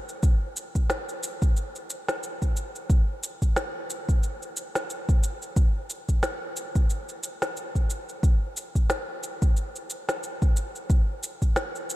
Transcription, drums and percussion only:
0.09 cabasa
0.23 kick, cabasa
0.56 cabasa
0.75 kick, cabasa
0.90 snare, cabasa
1.09 cabasa
1.23 cabasa
1.42 kick, cabasa
1.57 cabasa
1.76 cabasa
1.90 cabasa
2.08 snare, cabasa
2.23 cabasa
2.42 kick, cabasa
2.57 cabasa
2.75 cabasa
2.90 kick, cabasa
3.23 cabasa
3.42 kick, cabasa
3.56 snare, cabasa
3.90 cabasa
4.09 kick, cabasa
4.23 cabasa
4.42 cabasa
4.57 cabasa
4.75 snare, cabasa
4.90 cabasa
5.09 kick, cabasa
5.23 cabasa
5.42 cabasa
5.56 kick, cabasa
5.90 cabasa
6.09 kick, cabasa
6.23 snare, cabasa
6.56 cabasa
6.75 kick, cabasa
6.90 cabasa
7.09 cabasa
7.23 cabasa
7.42 snare, cabasa
7.57 cabasa
7.75 kick, cabasa
7.90 cabasa
8.09 cabasa
8.23 kick, cabasa
8.57 cabasa
8.75 kick, cabasa
8.90 snare, cabasa
9.23 cabasa
9.42 kick, cabasa
9.57 cabasa
9.76 cabasa
9.90 cabasa
10.09 snare, cabasa
10.23 cabasa
10.42 kick, cabasa
10.57 cabasa
10.76 cabasa
10.90 kick, cabasa
11.23 cabasa
11.42 kick, cabasa
11.56 snare, cabasa
11.75 cabasa
11.90 cabasa

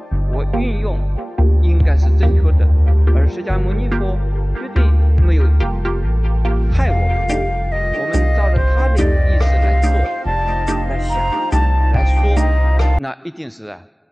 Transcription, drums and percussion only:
1.80 kick
2.23 mid tom
5.18 kick
6.71 mid tom
7.29 shaker
8.14 shaker
8.56 kick
8.97 mid tom, shaker
9.41 cross-stick
9.83 shaker
10.68 shaker
11.52 shaker
11.94 kick
12.37 shaker
12.79 cross-stick

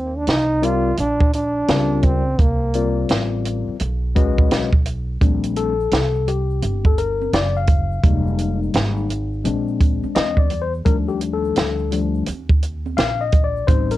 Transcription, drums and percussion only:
0.27 snare, closed hi-hat
0.63 closed hi-hat
0.97 closed hi-hat
1.20 kick
1.33 closed hi-hat
1.68 snare, closed hi-hat
2.03 kick, closed hi-hat
2.39 kick, closed hi-hat
2.74 closed hi-hat
3.09 snare, closed hi-hat
3.45 closed hi-hat
3.80 closed hi-hat
4.16 kick, closed hi-hat
4.38 kick
4.51 snare, closed hi-hat
4.73 kick
4.86 closed hi-hat
5.21 kick, closed hi-hat, shaker
5.43 closed hi-hat, shaker
5.56 closed hi-hat, shaker
5.80 shaker
5.91 snare, closed hi-hat, shaker
6.14 shaker
6.27 closed hi-hat, low conga, shaker
6.50 shaker
6.62 closed hi-hat, high conga, shaker
6.85 kick, shaker
6.98 closed hi-hat
7.22 high conga, shaker
7.33 snare, closed hi-hat, shaker
7.56 shaker
7.67 kick, closed hi-hat, low conga, shaker
7.92 shaker
8.04 kick, closed hi-hat, shaker
8.27 shaker
8.38 closed hi-hat
8.63 shaker
8.74 snare, closed hi-hat, shaker
8.97 shaker
9.09 closed hi-hat, low conga, shaker
9.33 shaker
9.45 closed hi-hat, high conga, shaker
9.68 shaker
9.80 kick, closed hi-hat, shaker
10.04 high conga, shaker
10.15 snare, closed hi-hat, shaker
10.37 kick, shaker
10.50 closed hi-hat, low conga, shaker
10.74 shaker
10.85 kick, closed hi-hat, shaker
11.08 shaker
11.21 closed hi-hat
11.44 shaker
11.56 snare, closed hi-hat, shaker
11.78 shaker
11.91 closed hi-hat, low conga, shaker
12.14 shaker
12.26 closed hi-hat, high conga, shaker
12.49 kick, shaker
12.63 closed hi-hat
12.86 high conga, shaker
12.97 snare, closed hi-hat, shaker
13.20 shaker
13.32 kick, closed hi-hat, low conga, shaker
13.56 shaker
13.68 kick, closed hi-hat, shaker
13.91 closed hi-hat, shaker

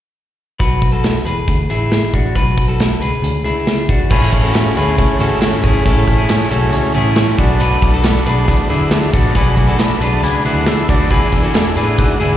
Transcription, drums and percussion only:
0.60 kick, closed hi-hat
0.82 kick, closed hi-hat
1.04 snare, closed hi-hat
1.27 closed hi-hat
1.48 kick, closed hi-hat
1.70 closed hi-hat
1.92 snare, closed hi-hat
2.13 kick, closed hi-hat
2.35 kick, closed hi-hat
2.57 kick, closed hi-hat
2.80 snare, closed hi-hat
3.02 closed hi-hat
3.24 closed hi-hat
3.46 closed hi-hat
3.67 snare, closed hi-hat
3.89 kick, closed hi-hat
4.11 kick, crash
4.33 kick, closed hi-hat
4.54 snare, clap, closed hi-hat
4.77 closed hi-hat
4.98 kick, closed hi-hat
5.20 closed hi-hat
5.42 snare, clap, closed hi-hat
5.64 kick, closed hi-hat
5.86 kick, closed hi-hat
6.08 kick, closed hi-hat
6.29 snare, clap, closed hi-hat
6.51 closed hi-hat
6.73 closed hi-hat
6.94 closed hi-hat
7.16 snare, clap, closed hi-hat
7.38 kick, closed hi-hat
7.60 closed hi-hat
7.82 kick, closed hi-hat
8.04 snare, clap, closed hi-hat
8.26 closed hi-hat
8.48 kick, closed hi-hat
8.70 closed hi-hat
8.91 snare, clap, closed hi-hat
9.13 kick, closed hi-hat
9.35 kick, closed hi-hat
9.57 kick, closed hi-hat
9.79 snare, clap, closed hi-hat
10.01 closed hi-hat
10.23 closed hi-hat
10.45 closed hi-hat
10.66 snare, clap, closed hi-hat
10.89 kick, open hi-hat
11.10 kick, closed hi-hat
11.32 kick, closed hi-hat
11.54 snare, clap, closed hi-hat
11.77 closed hi-hat
11.98 kick, closed hi-hat
12.21 closed hi-hat

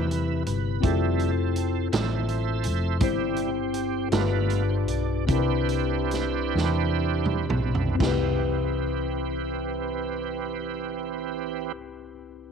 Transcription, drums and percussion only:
0.11 closed hi-hat
0.46 closed hi-hat
0.83 kick, closed hi-hat
1.19 closed hi-hat
1.56 closed hi-hat
1.93 snare, closed hi-hat
2.28 closed hi-hat
2.64 closed hi-hat
3.00 kick, closed hi-hat
3.36 closed hi-hat
3.74 closed hi-hat
4.12 snare, closed hi-hat
4.50 closed hi-hat
4.88 closed hi-hat
5.28 kick, closed hi-hat
5.69 closed hi-hat
6.11 snare, closed hi-hat
6.57 snare
7.26 mid tom
7.50 mid tom
7.75 floor tom
8.00 kick, snare, crash

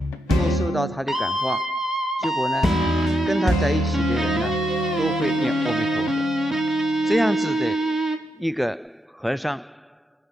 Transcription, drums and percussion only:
0.31 kick, closed hi-hat, crash
2.63 kick, snare, closed hi-hat
3.06 snare
3.48 kick, crash

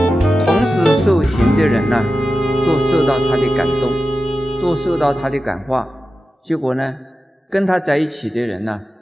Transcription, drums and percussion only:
0.21 kick, hi-hat pedal, ride
0.45 ride
0.71 mid tom
0.85 mid tom
0.97 snare, hi-hat pedal
1.24 kick, crash
1.38 kick, crash
1.65 cymbal swell

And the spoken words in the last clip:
同时受刑的人呢，都受到他的感动，都受到他的感化。结果呢，跟他在一起的人呢，